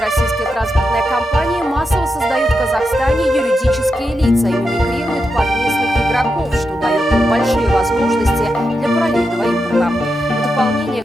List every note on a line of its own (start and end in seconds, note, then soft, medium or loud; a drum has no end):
0.03 0.17 D5 soft
0.03 0.49 D5 medium
0.03 0.17 F5 soft
0.17 0.45 A#4 medium
0.17 0.46 D5 medium
0.17 0.47 F5 medium
0.17 bombo low medium
0.46 0.61 A#4 medium
0.46 0.54 C5 medium
0.46 0.62 D5 medium
0.46 0.60 F5 medium
0.46 bombo rim medium
0.60 1.59 D5 medium
0.60 0.76 D5 soft
0.60 0.76 F5 soft
0.60 bombo low medium
0.75 1.05 G4 medium
0.75 1.04 A#4 medium
0.75 1.04 D5 medium
0.75 1.03 G5 medium
0.75 1.05 A#5 medium
0.75 bombo low medium
1.04 1.19 A#4 medium
1.04 1.19 D5 medium
1.04 1.19 G5 medium
1.04 1.18 A#5 medium
1.19 1.33 A#4 soft
1.19 1.33 D5 soft
1.19 1.33 A#5 medium
1.33 1.62 G4 medium
1.33 1.62 A#4 medium
1.33 1.62 D5 medium
1.33 1.61 G5 medium
1.33 1.62 A#5 medium
1.33 bombo low medium
1.62 1.77 A#4 medium
1.62 1.76 D5 medium
1.62 1.76 G5 medium
1.62 1.75 A#5 medium
1.62 bombo rim medium
1.76 1.90 A#4 soft
1.76 1.91 D5 medium
1.76 1.91 A#5 medium
1.76 bombo low medium
1.90 2.20 G4 medium
1.90 2.20 A#4 medium
1.90 2.20 D#5 medium
1.90 2.19 G5 medium
1.90 2.20 A#5 loud
1.90 bombo low medium
2.20 2.35 A#4 medium
2.20 2.34 D#5 medium
2.20 2.33 F5 loud
2.20 2.34 G5 medium
2.20 2.34 A#5 medium
2.34 2.49 A#4 soft
2.34 2.74 D#5 loud
2.34 2.49 D#5 soft
2.34 2.49 A#5 medium
2.49 2.78 G4 medium
2.49 2.78 A#4 medium
2.49 2.78 D#5 medium
2.49 2.78 G5 medium
2.49 2.79 A#5 medium
2.49 bombo low medium
2.78 2.93 A#4 medium
2.78 2.92 D#5 medium
2.78 2.93 G5 medium
2.78 2.92 A#5 medium
2.78 bombo rim medium
2.92 3.08 A#4 soft
2.92 3.89 C5 medium
2.92 3.07 D#5 medium
2.92 3.07 A#5 medium
2.92 bombo low medium
3.07 3.36 A4 medium
3.07 3.36 C5 medium
3.07 3.37 F5 medium
3.07 bombo low medium
3.37 3.51 A4 medium
3.37 3.51 C5 medium
3.37 3.50 F5 medium
3.52 3.65 C5 soft
3.52 3.65 F5 soft
3.64 3.93 A4 medium
3.64 3.93 C5 medium
3.64 3.94 F5 medium
3.64 bombo low medium
3.93 4.08 A4 medium
3.93 4.07 C5 medium
3.93 4.06 F5 medium
3.93 bombo rim medium
4.07 4.23 C5 soft
4.07 4.22 F5 medium
4.07 bombo low medium
4.21 4.79 A#2 medium
4.21 4.49 A#4 medium
4.21 4.50 D5 medium
4.21 4.50 F5 medium
4.21 bombo low medium
4.50 4.97 D4 medium
4.50 4.97 F4 soft
4.50 4.65 A#4 medium
4.50 4.98 A#4 medium
4.50 4.58 D5 medium
4.50 4.65 D5 medium
4.50 4.64 F5 medium
4.65 4.79 D5 soft
4.65 4.79 F5 medium
4.65 5.08 F5 medium
4.79 5.36 F2 medium
4.79 5.07 A#4 medium
4.79 5.08 D5 medium
4.79 5.09 F5 medium
4.79 bombo low medium
5.08 5.32 D4 medium
5.08 5.32 F4 soft
5.08 5.23 A#4 medium
5.08 5.32 A#4 medium
5.08 5.24 D5 medium
5.08 5.29 F5 medium
5.08 5.23 F5 medium
5.08 bombo rim medium
5.23 5.37 D5 soft
5.23 5.37 F5 medium
5.23 bombo low medium
5.30 5.37 A#5 medium
5.38 5.94 G2 medium
5.38 5.66 G4 medium
5.38 5.65 A#4 medium
5.38 5.66 D5 medium
5.38 5.65 G5 medium
5.38 6.21 G5 loud
5.38 5.66 A#5 medium
5.38 bombo low medium
5.66 6.13 D4 soft
5.66 6.13 G4 soft
5.66 5.80 A#4 medium
5.66 6.13 A#4 medium
5.66 5.80 D5 medium
5.66 5.81 G5 medium
5.66 5.79 A#5 medium
5.80 5.94 A#4 soft
5.80 5.94 D5 medium
5.80 5.94 A#5 medium
5.95 6.51 D3 medium
5.95 6.24 G4 medium
5.95 6.23 A#4 medium
5.95 6.23 D5 medium
5.95 6.22 G5 medium
5.95 6.24 A#5 medium
5.95 bombo low medium
6.24 6.47 D4 medium
6.24 6.47 G4 soft
6.24 6.38 A#4 medium
6.24 6.47 A#4 medium
6.24 6.38 D5 medium
6.24 6.38 G5 medium
6.24 6.37 A#5 medium
6.24 bombo rim soft
6.38 6.51 A#4 soft
6.38 6.52 D5 medium
6.38 6.51 A#5 medium
6.38 bombo low medium
6.51 7.09 D#3 medium
6.51 6.81 G4 medium
6.51 6.81 A#4 loud
6.51 6.82 D#5 medium
6.51 6.80 G5 medium
6.51 6.82 A#5 medium
6.51 bombo low medium
6.81 7.28 D#4 medium
6.81 7.29 G4 soft
6.81 6.97 A#4 medium
6.81 7.29 A#4 medium
6.81 6.96 D#5 loud
6.81 6.96 D#5 medium
6.81 6.96 G5 medium
6.81 6.95 A#5 medium
6.96 7.10 A#4 soft
6.96 7.41 D5 loud
6.96 7.10 D#5 medium
6.96 7.10 A#5 medium
7.10 7.67 A#2 medium
7.10 7.39 G4 medium
7.10 7.38 A#4 medium
7.10 7.39 D#5 medium
7.10 7.38 G5 medium
7.10 7.39 A#5 medium
7.10 bombo low medium
7.39 7.63 D#4 medium
7.39 7.63 G4 soft
7.39 7.53 A#4 medium
7.39 7.64 A#4 medium
7.39 7.53 C5 medium
7.39 7.52 D#5 medium
7.39 7.54 G5 medium
7.39 7.52 A#5 medium
7.39 bombo rim medium
7.53 8.51 A#4 medium
7.53 7.67 A#4 soft
7.53 7.68 D#5 soft
7.53 7.68 A#5 medium
7.53 bombo low medium
7.67 8.25 G2 medium
7.67 7.97 G4 medium
7.67 7.96 A#4 medium
7.67 7.96 D5 medium
7.67 7.95 G5 medium
7.67 7.97 A#5 medium
7.67 bombo low medium
7.96 8.44 A#3 soft
7.96 8.44 D4 soft
7.96 8.45 G4 medium
7.96 8.11 A#4 medium
7.96 8.11 D5 medium
7.96 8.11 G5 medium
7.96 8.10 A#5 medium
8.11 8.26 A#4 soft
8.11 8.25 D5 soft
8.11 8.26 A#5 medium
8.25 8.83 D3 medium
8.25 8.55 G4 medium
8.25 8.54 A#4 medium
8.25 8.54 D5 medium
8.25 8.53 G5 medium
8.25 8.55 A#5 medium
8.25 bombo low medium
8.54 8.79 A#3 soft
8.54 8.79 D4 soft
8.54 8.79 G4 medium
8.54 8.70 A#4 medium
8.54 8.69 D5 medium
8.54 8.69 G5 medium
8.54 8.68 A#5 medium
8.54 bombo rim medium
8.69 8.83 A#4 soft
8.69 8.83 D5 medium
8.69 8.84 A#5 medium
8.84 9.41 A#2 medium
8.84 9.12 A#4 medium
8.84 9.11 D5 medium
8.84 9.13 D5 medium
8.84 9.13 F5 medium
9.13 9.60 A#3 soft
9.13 9.60 D4 soft
9.13 9.60 F4 medium
9.13 9.28 A#4 medium
9.13 9.28 D5 medium
9.13 9.27 F5 loud
9.13 9.27 F5 medium
9.28 9.41 D5 soft
9.28 9.42 F5 soft
9.28 9.42 F5 medium
9.42 9.98 F2 medium
9.42 9.69 A#4 medium
9.42 9.70 D5 medium
9.42 9.69 D5 medium
9.42 9.71 F5 medium
9.70 9.94 A#3 soft
9.70 9.94 D4 soft
9.70 9.94 F4 medium
9.70 9.85 A#4 soft
9.70 9.85 C5 medium
9.70 9.86 D5 medium
9.70 9.85 F5 medium
9.86 10.00 D5 medium
9.86 9.99 D5 soft
9.86 10.00 F5 medium
10.00 10.56 D3 medium
10.00 10.28 A4 medium
10.00 10.28 D5 medium
10.00 10.83 D5 medium
10.00 10.29 F#5 medium
10.29 10.75 A3 soft
10.29 10.75 D4 soft
10.29 10.75 F#4 medium
10.29 10.43 A4 medium
10.29 10.43 D5 medium
10.29 10.42 F#5 medium
10.43 10.57 D5 soft
10.43 10.57 F#5 medium
10.58 11.02 A2 medium
10.58 10.86 A4 medium
10.58 10.87 D5 medium
10.58 10.87 F#5 medium
10.86 11.02 A3 soft
10.86 11.02 D4 soft
10.86 11.02 F#4 medium
10.86 11.01 A4 medium
10.86 11.02 D5 medium
10.86 11.00 F#5 medium